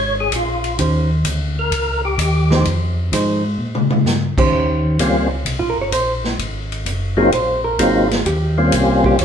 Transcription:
0.00 0.31 G#1 medium
0.00 0.24 G#3 medium
0.00 0.25 D4 medium
0.00 0.25 G4 medium
0.00 0.15 C#5 loud
0.20 0.33 G#4 medium
0.32 0.77 A#1 medium
0.32 0.77 F4 medium
0.32 kick soft
0.32 hi-hat pedal medium
0.32 ride medium
0.64 ride soft
0.78 1.24 D#2 medium
0.78 1.08 D#3 medium
0.78 1.08 C#4 medium
0.78 1.08 G4 medium
0.78 1.08 C5 medium
0.78 kick soft
0.78 ride medium
1.25 1.71 D2 loud
1.25 kick soft
1.25 hi-hat pedal medium
1.25 ride medium
1.59 2.02 A#4 medium
1.71 2.17 C#2 medium
1.71 kick soft
1.71 ride medium
2.05 2.19 G4 medium
2.18 2.64 D#2 loud
2.18 2.64 G4 medium
2.18 kick soft
2.18 hi-hat pedal medium
2.18 ride medium
2.51 2.64 F3 medium
2.51 2.65 D#4 medium
2.51 2.65 G#4 medium
2.51 2.65 C5 medium
2.51 snare medium
2.65 3.11 F2 loud
2.65 kick soft
2.65 ride medium
3.12 3.58 G#2 medium
3.12 3.41 F3 medium
3.12 3.42 D#4 medium
3.12 3.42 G#4 medium
3.12 3.42 C5 medium
3.12 kick soft
3.12 hi-hat pedal medium
3.12 ride medium
3.59 4.04 A#2 medium
3.75 mid tom medium
3.90 mid tom medium
4.05 4.35 G2 loud
4.05 snare medium
4.05 hi-hat pedal medium
4.37 4.45 G2 soft
4.37 4.96 D#3 medium
4.37 4.97 C#4 medium
4.37 4.97 G4 medium
4.37 4.97 C5 loud
4.37 kick medium
4.37 crash medium
4.53 4.98 D#2 medium
4.53 kick soft
4.99 5.44 C#2 medium
4.99 5.28 G3 medium
4.99 5.28 A#3 medium
4.99 5.28 C4 medium
4.99 5.29 C#4 medium
4.99 5.29 F4 medium
4.99 kick soft
4.99 hi-hat pedal medium
4.99 ride medium
5.45 5.61 C2 medium
5.45 kick soft
5.45 ride medium
5.59 5.77 A#1 medium
5.59 5.76 F4 medium
5.70 5.81 A#4 medium
5.76 5.91 G1 medium
5.81 5.90 C#5 medium
5.92 6.37 A#1 loud
5.92 6.12 C5 medium
5.92 kick soft
5.92 hi-hat pedal medium
5.92 ride medium
6.24 snare soft
6.39 6.84 G#1 medium
6.39 kick soft
6.39 ride medium
6.72 ride soft
6.86 7.31 F#1 medium
6.86 kick soft
6.86 hi-hat pedal medium
6.86 ride medium
7.17 7.31 F#3 medium
7.17 7.31 A#3 medium
7.17 7.31 C4 medium
7.17 7.31 D#4 medium
7.17 7.31 F4 medium
7.17 7.32 G#4 medium
7.32 7.78 A#1 medium
7.32 7.64 C5 medium
7.32 kick soft
7.32 ride medium
7.64 7.79 A#4 medium
7.79 8.24 G#1 medium
7.79 8.08 F#3 medium
7.79 8.08 A#3 medium
7.79 8.08 C4 medium
7.79 8.08 D#4 medium
7.79 8.08 F4 medium
7.79 8.23 G#4 medium
7.79 kick soft
7.79 hi-hat pedal medium
7.79 ride medium
8.11 snare medium
8.11 ride soft
8.25 8.71 D#2 medium
8.25 9.01 G4 medium
8.25 kick soft
8.25 ride medium
8.58 9.17 G3 medium
8.58 9.16 A#3 medium
8.58 9.17 C4 medium
8.58 9.17 C#4 medium
8.58 9.16 F4 medium
8.72 9.18 C2 loud
8.72 kick soft
8.72 hi-hat pedal medium
8.72 ride medium
9.04 9.20 G4 medium
9.04 kick medium
9.19 9.25 D#2 medium
9.19 9.25 C#5 medium
9.19 kick soft
9.19 ride medium

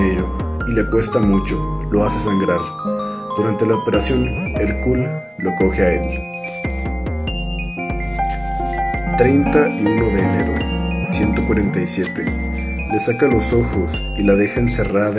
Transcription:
0.00 0.18 C2 loud
0.00 0.56 C6 medium
0.19 0.39 B1 loud
0.40 0.60 D#2 loud
0.60 0.83 G1 loud
0.60 0.90 F6 loud
0.81 0.93 G#1 loud
0.92 1.02 G1 loud
0.92 1.10 D#6 medium
1.12 1.31 D6 medium
1.23 2.23 G1 loud
1.33 2.02 C6 medium
2.06 2.25 B5 medium
2.27 2.57 C6 loud
2.58 2.77 D6 medium
2.79 2.97 D#6 medium
2.99 3.29 D6 medium
3.30 3.70 C6 medium
3.73 3.92 B5 medium
3.94 4.37 C2 loud
3.94 4.23 F7 loud
4.25 4.43 D#7 medium
4.35 4.47 G3 loud
4.46 4.56 C2 loud
4.46 4.64 D7 medium
4.56 4.99 C2 loud
4.67 5.36 C7 medium
4.98 5.18 D#3 loud
5.40 5.58 B6 medium
5.60 6.20 C2 loud
5.60 5.90 C7 medium
5.92 6.10 D7 medium
6.12 6.31 D#7 medium
6.34 6.43 D#7 medium
6.44 6.62 D7 medium
6.64 6.85 C2 loud
6.64 7.23 C7 medium
6.85 7.05 B1 loud
7.06 7.26 D#2 loud
7.27 7.49 G1 loud
7.27 7.57 F7 loud
7.48 7.60 G#1 loud
7.58 7.68 G1 loud
7.58 7.77 D#7 medium
7.79 7.98 D7 medium
7.90 8.90 G1 loud
8.00 8.69 C7 medium
8.73 8.91 B6 medium
8.94 9.27 G1 loud
8.94 9.23 C7 loud
9.25 9.42 G2 loud
9.25 9.43 D7 medium
9.41 9.55 G1 loud
9.46 9.64 D#7 medium
9.66 9.96 D7 medium
9.97 10.18 B1 loud
9.97 10.37 C7 medium
10.19 10.39 G2 loud
10.40 10.60 D2 loud
10.40 10.58 B6 medium
10.60 11.04 C2 loud
10.60 10.90 F7 loud
10.91 11.10 D#7 medium
11.02 11.14 G3 loud
11.12 11.22 C2 loud
11.12 11.31 D7 medium
11.23 11.66 C2 loud
11.33 12.02 C7 medium
11.64 11.84 D#3 loud
12.07 12.25 B6 medium
12.27 12.87 C2 loud
12.27 12.56 C7 loud
12.58 12.77 D7 medium
12.79 12.97 D#7 medium
13.00 13.09 D#7 medium
13.10 13.29 D7 medium
13.30 13.51 C2 loud
13.30 13.90 C7 medium
13.52 13.72 B1 loud
13.73 13.93 D#2 loud
13.94 14.16 G1 loud
13.94 14.23 F7 loud
14.15 14.27 G#1 loud
14.25 14.35 G1 loud
14.25 14.44 D#7 medium
14.46 14.64 D7 medium
14.56 14.89 G1 loud
14.67 14.89 C7 medium

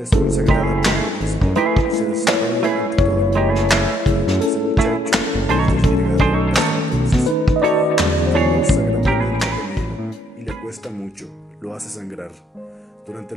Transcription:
0.12 1.00 F#1 loud
0.12 1.16 A3 soft
0.12 1.53 C#4 soft
0.12 1.17 E4 medium
0.12 1.16 G#4 soft
0.12 1.60 A4 medium
0.12 kick loud
0.12 closed hi-hat medium
0.46 0.62 G#3 medium
0.46 0.63 D#4 medium
0.46 kick medium
0.46 closed hi-hat medium
0.50 0.63 G4 medium
0.62 0.82 A3 medium
0.62 0.82 E4 medium
0.62 0.83 G#4 medium
0.82 1.07 A3 medium
0.82 snare medium
0.82 clap medium
0.82 closed hi-hat medium
0.87 1.07 E4 medium
0.87 1.08 G#4 medium
1.20 1.37 G#1 medium
1.20 closed hi-hat soft
1.41 1.54 F#2 medium
1.41 kick medium
1.55 1.78 A3 medium
1.55 1.78 E4 medium
1.55 1.92 E4 medium
1.55 1.79 G#4 medium
1.55 2.29 B4 medium
1.55 closed hi-hat medium
1.77 kick medium
1.93 2.24 G#3 soft
1.93 2.24 A3 soft
1.93 2.25 E4 soft
1.93 closed hi-hat medium
2.26 2.96 E4 medium
2.26 2.97 C#5 medium
2.26 muted clean electric guitar stroke soft
2.26 snare loud
2.26 clap medium
2.26 closed hi-hat medium
2.63 2.85 A3 medium
2.63 2.85 E4 medium
2.63 2.86 G#4 medium
2.63 closed hi-hat medium
2.98 3.86 F#1 loud
2.98 4.06 E4 medium
2.98 4.45 C#5 medium
2.98 kick loud
2.98 closed hi-hat medium
3.32 3.48 G#3 medium
3.32 closed hi-hat soft
3.37 3.50 D#4 medium
3.37 3.51 G4 medium
3.48 3.68 A3 medium
3.48 3.68 E4 medium
3.48 3.69 G#4 medium
3.55 snare soft
3.69 3.93 A3 medium
3.69 snare loud
3.69 clap medium
3.69 closed hi-hat medium
3.73 3.93 E4 medium
3.73 3.94 G#4 medium
4.06 4.23 F#1 medium
4.06 5.45 A3 soft
4.06 5.45 E4 medium
4.06 5.44 G#4 soft
4.06 kick medium
4.06 closed hi-hat medium
4.27 4.40 F#2 medium
4.27 snare soft
4.41 5.09 C#4 medium
4.41 5.11 A4 medium
4.41 closed hi-hat medium
4.77 4.95 A3 medium
4.77 4.95 E4 medium
4.77 4.96 G#4 medium
4.77 kick medium
4.77 closed hi-hat medium
5.12 5.21 F#1 soft
5.12 5.48 C#4 medium
5.12 5.64 A4 medium
5.12 muted clean electric guitar stroke soft
5.12 snare loud
5.12 clap medium
5.12 closed hi-hat medium
5.34 5.47 F#1 medium
5.48 6.58 B1 medium
5.48 5.98 D#3 soft
5.48 5.98 A3 soft
5.48 5.85 C#4 soft
5.48 5.71 D#4 medium
5.48 5.71 A4 medium
5.48 5.72 C#5 medium
5.48 closed hi-hat medium
5.68 kick medium
5.83 6.56 C#4 medium
5.83 7.31 A4 medium
5.83 kick loud
5.83 closed hi-hat medium
6.17 6.34 D4 medium
6.17 6.35 G#4 medium
6.17 6.34 C5 medium
6.17 kick medium
6.17 closed hi-hat medium
6.34 6.53 D#4 medium
6.34 6.53 A4 medium
6.34 6.54 C#5 medium
6.54 6.88 D#3 soft
6.54 6.88 A3 soft
6.54 6.89 C#4 soft
6.54 6.78 D#4 medium
6.54 6.78 A4 medium
6.54 snare loud
6.54 clap medium
6.54 closed hi-hat medium
6.58 6.78 C#5 medium
6.91 7.09 B1 medium
6.91 closed hi-hat medium
7.12 7.26 B2 medium
7.12 kick medium
7.12 snare soft
7.26 7.55 D#4 medium
7.26 7.54 B4 medium
7.26 closed hi-hat medium
7.48 kick medium
7.56 7.62 D#5 medium
7.62 7.80 D#4 medium
7.62 8.24 F#4 medium
7.62 7.81 A4 medium
7.62 7.81 C#5 medium
7.62 8.29 D5 loud
7.62 closed hi-hat medium
7.98 8.60 E2 medium
7.98 8.66 D3 soft
7.98 8.66 F#3 soft
7.98 8.67 G#3 soft
7.98 8.67 C#4 medium
7.98 muted clean electric guitar stroke soft
7.98 snare loud
7.98 clap medium
8.27 8.33 C5 medium
8.34 8.56 D4 medium
8.34 10.81 E4 medium
8.34 8.57 G#4 medium
8.34 10.80 C#5 medium
8.34 8.57 C#5 medium
8.34 open hi-hat soft
8.69 9.57 A1 medium
8.69 9.73 G#3 soft
8.69 9.73 B3 soft
8.69 9.73 C#4 medium
8.69 kick loud
8.69 closed hi-hat medium
9.03 9.20 C4 medium
9.03 kick medium
9.03 closed hi-hat medium
9.07 9.20 G4 medium
9.07 9.21 A#4 medium
9.20 9.39 C#4 medium
9.20 9.39 G#4 medium
9.20 9.40 B4 medium
9.39 9.63 C#4 medium
9.39 9.64 G#4 medium
9.39 snare loud
9.39 clap medium
9.39 closed hi-hat medium
9.43 9.64 B4 medium
9.77 9.95 A1 medium
9.77 kick medium
9.77 closed hi-hat medium
9.98 10.11 A2 medium
10.12 closed hi-hat medium
10.48 10.81 G#3 soft
10.48 10.81 B3 soft
10.48 10.81 C#4 soft
10.48 10.66 C#4 medium
10.48 10.67 G#4 medium
10.48 10.67 B4 medium
10.48 kick medium
10.48 closed hi-hat medium
10.83 10.93 A1 soft
10.83 muted clean electric guitar stroke soft
10.83 snare loud
10.83 clap medium
10.83 closed hi-hat medium
11.06 11.18 A1 medium
11.20 11.42 C#4 medium
11.20 11.42 G#4 medium
11.20 11.43 B4 medium
11.20 closed hi-hat medium
11.40 11.53 G#1 medium
11.40 kick medium

